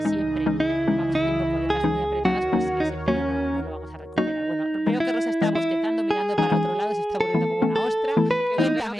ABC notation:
X:1
M:4/4
L:1/16
Q:1/4=109
K:C#m
V:1 name="Clean electric guitar"
D4 E4 E4 G4 | F4 D2 C4 z4 D2- | D4 E4 E4 G2 G2- | G4 A4 A4 B2 D2 |]
V:2 name="Analog synth pad"
[C,,C,E,Gd]16 | [D,,D,F^Ac]16 | z16 | z16 |]
V:3 name="Synth pluck"
[E,G,CD]2 z [E,G,CD]2 z [E,G,CD]4 z3 [E,G,CD]2 z | [F,^A,CD] z [F,A,CD]2 z2 [F,A,CF]4 z4 [F,A,CF] z | z3 [E,G,CD]2 z2 [E,G,Cd]4 z3 [E,G,CD] [E,G,CD] | z4 z [E,A,B,E] z [E,A,B,C]2 z2 [E,A,B,E]2 z [E,A,B,E]2 |]